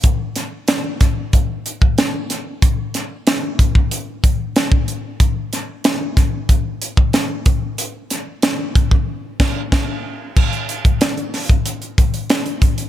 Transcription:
\new DrumStaff \with { instrumentName = "Drums" } \drummode { \time 4/4 \tempo 4 = 93 <hh bd>8 <hh sn>8 <hh sn>8 <hh bd sn>8 <hh bd>8 hh16 bd16 <hh sn>8 <hh sn>8 | <hh bd>8 <hh sn>8 <hh sn>8 <hh bd>16 bd16 hh8 <hh bd>8 <hh sn>16 bd16 hh8 | <hh bd>8 <hh sn>8 <hh sn>8 <hh bd sn>8 <hh bd>8 hh16 bd16 <hh sn>8 <hh bd>8 | hh8 <hh sn>8 <hh sn>8 <hh bd>16 bd16 r8 <cymc bd sn>8 <cymc bd sn>4 |
<cymc bd>16 hh16 hh16 <hh bd>16 <hh sn>16 hh16 <hho sn>16 <hh bd>16 hh16 hh16 <hh bd>16 hh16 <hh sn>16 hh16 <hh bd>16 hh16 | }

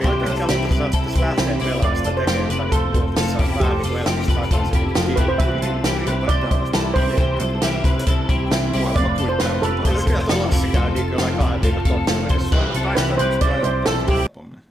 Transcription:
<<
  \new Staff \with { instrumentName = "Steel pan" } { \time 4/4 \key c \major \tempo 4 = 135 g'4. r2 r8 | d''8. c''4~ c''16 a'2 | g'4. r2 b'16 c''16 | e''4. r8 d''4. c''8~ |
c''2.~ c''8 r8 | d''8. c''16 b'8 a'2~ a'8~ | a'2. r4 | r4 b'8 c''8 d''8 c''8 a'8 g'8 | }
  \new Staff \with { instrumentName = "Clean electric guitar" } { \time 4/4 \key c \major <g' c''>8 <f' a'>8 <e' g'>8 <g' b'>8 <e' a'>8 <e' g'>4 <e' g'>8 | <f' b'>8 <f' a'>8 <c' g'>8 <g' b'>8 <a' c''>4 <f' a'>8 <e' g'>8 | <a' c''>8 <f' a'>8 <c' g'>8 <g' b'>8 <f' a'>8 <e' g'>4 <e' g'>8 | <g' b'>8 <f' a'>8 <e' g'>8 <g' b'>8 <g' c''>4 <e' a'>8 <e' g'>8 |
<g' c''>8 <f' a'>8 <e' g'>8 <g' b'>8 <e' a'>8 <e' g'>4 <e' g'>8 | <f' b'>8 <f' a'>8 <c' f'>8 <g' b'>8 <a' c''>4 <f' a'>8 <e' g'>8 | <a' c''>8 <f' a'>8 <c' f'>8 <e' g'>8 <f' a'>8 <f' a'>4 <a' c''>8 | <g' b'>8 <f' a'>8 <e' g'>8 <g' b'>8 <g' c''>4 <e' a'>8 <e' g'>8 | }
  \new Staff \with { instrumentName = "Steel-string acoustic guitar" } { \time 4/4 \key c \major <c e g c' e' c''>8 <g c' e' c''>8 <c e g c' e' c''>8 <g c' e' c''>8 <g c' e' c''>8 <g c' e' c''>8 <c e g c' e' c''>8 <g c' e' c''>8 | <f a c' f' a'>8 <c' f' a'>8 <f a c' f' a'>8 <c' f' a'>8 <a c' f' a'>8 <c' f' a'>8 <f a c' f' a'>8 <c' f' a'>8 | <f a c' f' a'>8 <c' f' a'>8 <f a c' f' a'>8 <c' f' a'>8 <a c' f' a'>8 <c' f' a'>8 <f a c' f' a'>8 <c' f' a'>8 | <c e g c' e' c''>8 <g c' e' c''>8 <c e g c' e' c''>8 <g c' e' c''>8 <g c' e' c''>8 <g c' e' c''>8 <c e g c' e' c''>8 <g c' e' c''>8 |
<c e g c' e' c''>8 <g c' e' c''>8 <c e g c' e' c''>8 <g c' e' c''>8 <g c' e' c''>8 <g c' e' c''>8 <c e g c' e' c''>8 <g c' e' c''>8 | <f a c' f' a'>8 <c' f' a'>8 <f a c' f' a'>8 <c' f' a'>8 <a c' f' a'>8 <c' f' a'>8 <f a c' f' a'>8 <c' f' a'>8 | <f a c' f' a'>8 <c' f' a'>8 <f a c' f' a'>8 <c' f' a'>8 <a c' f' a'>8 <c' f' a'>8 <f a c' f' a'>8 <c' f' a'>8 | <c e g c' e' c''>8 <g c' e' c''>8 <c e g c' e' c''>8 <g c' e' c''>8 <g c' e' c''>8 <g c' e' c''>8 <c e g c' e' c''>8 <g c' e' c''>8 | }
  \new Staff \with { instrumentName = "Picked electric bass" } { \clef bass \time 4/4 \key c \major c,8 c,8 c,8 c,8 c,8 c,8 c,8 c,8 | f,,8 f,,8 f,,8 f,,8 f,,8 f,,8 f,,8 f,,8 | f,,8 f,,8 f,,8 f,,8 f,,8 f,,8 f,,8 f,,8 | c,8 c,8 c,8 c,8 c,8 c,8 c,8 c,8 |
c,8 c,8 c,8 c,8 c,8 c,8 c,8 c,8 | f,,8 f,,8 f,,8 f,,8 f,,8 f,,8 f,,8 f,,8 | f,,8 f,,8 f,,8 f,,8 f,,8 f,,8 f,,8 f,,8 | c,8 c,8 c,8 c,8 c,8 c,8 b,,8 b,,8 | }
  \new DrumStaff \with { instrumentName = "Drums" } \drummode { \time 4/4 <hh bd>8 hh8 <hh sn>8 <hh bd>8 <hh bd>8 <hh bd>8 <hh sn>8 hho8 | <hh bd>8 hh8 <hh sn>8 hh8 <hh bd>8 <hh bd>8 <hh sn>8 <hho bd>8 | <hh bd>8 hh8 <hh sn>8 <hh bd>8 <hh bd>8 <hh bd>8 <hh sn>8 <hh bd>8 | <hh bd>8 hh8 <hh sn>8 hh8 <hh bd>8 <hh bd>8 <hh sn>8 <hho bd>8 |
<hh bd>8 hh8 <hh sn>8 <hh bd>8 <hh bd>8 <hh bd>8 <hh sn>8 hho8 | <hh bd>8 hh8 <hh sn>8 hh8 <hh bd>8 <hh bd>8 <hh sn>8 <hho bd>8 | <hh bd>8 hh8 <hh sn>8 <hh bd>8 <hh bd>8 <hh bd>8 <hh sn>8 <hh bd>8 | <cymc bd>8 hh8 <hh sn>8 hh8 <hh bd>8 hh8 <hh sn>8 <hho bd>8 | }
>>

